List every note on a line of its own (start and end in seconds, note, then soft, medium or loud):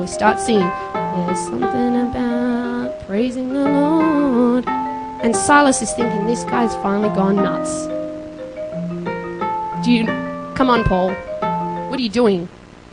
0.00 1.11 F4 medium
0.00 0.26 G4 medium
0.00 0.27 G4 medium
0.00 0.11 D#5 medium
0.00 0.28 F5 medium
0.12 0.61 D#5 medium
0.27 1.62 G4 medium
0.46 0.61 C5 medium
0.55 1.66 D5 medium
0.61 1.79 C5 loud
0.80 1.29 G4 medium
0.94 1.29 F3 medium
0.94 1.27 A4 medium
1.13 1.28 F4 medium
1.28 1.46 F4 medium
1.28 1.37 A4 medium
1.47 1.81 F4 medium
1.62 4.29 G4 medium
1.62 2.15 A4 medium
1.96 2.30 C4 medium
2.30 2.82 D#5 medium
2.49 2.98 F5 medium
2.64 2.98 G4 medium
2.83 3.32 D#5 medium
3.17 3.32 C5 medium
3.50 4.00 G4 medium
3.65 3.99 F3 medium
3.65 4.66 A4 medium
3.84 3.99 F4 medium
4.00 4.17 F4 medium
4.00 5.19 C5 medium
4.18 4.52 F4 medium
4.33 4.86 A4 medium
4.67 5.01 C4 medium
4.67 5.99 A4 medium
4.67 5.19 G5 medium
4.86 5.35 D5 medium
5.19 5.53 C5 medium
5.19 5.69 D#5 medium
5.33 6.52 G4 medium
5.53 6.02 F5 medium
5.68 6.02 C5 medium
5.87 6.21 D#5 medium
6.00 6.36 F3 medium
6.00 6.47 A4 medium
6.21 6.53 F4 medium
6.36 6.69 C5 medium
6.47 7.79 A4 medium
6.53 6.88 F4 medium
6.53 7.94 G4 medium
6.70 7.22 C5 medium
7.02 7.37 F3 medium
7.02 8.54 F4 medium
7.37 7.71 C4 medium
7.37 8.99 D#4 medium
7.37 7.89 G5 medium
7.56 8.05 D5 medium
7.90 8.23 C5 medium
7.90 8.39 D#5 medium
8.38 8.72 C5 medium
8.56 8.90 D#5 medium
8.72 9.06 F3 medium
8.90 9.23 F4 medium
9.06 9.47 A#4 medium
9.06 9.38 C5 medium
9.24 9.58 F4 medium
9.39 10.73 A4 medium
9.39 9.92 C5 medium
9.73 10.07 F3 medium
10.06 10.40 C4 medium
10.06 11.19 D5 medium
10.26 10.75 D5 medium
10.59 10.93 C5 medium
10.59 11.08 D#5 medium
10.76 11.94 C5 medium
10.93 11.42 F5 medium
11.08 11.18 A#4 medium
11.08 11.42 C5 medium
11.27 11.61 D#5 medium
11.42 11.76 F3 medium
11.42 11.98 A4 medium
11.61 11.93 F4 medium
11.76 11.98 C5 medium
11.95 11.98 F4 medium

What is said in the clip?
We start singing, There's something about praising the Lord. And Silas is thinking, This guy's finally gone nuts. Do you Come on, Paul. What are you doing?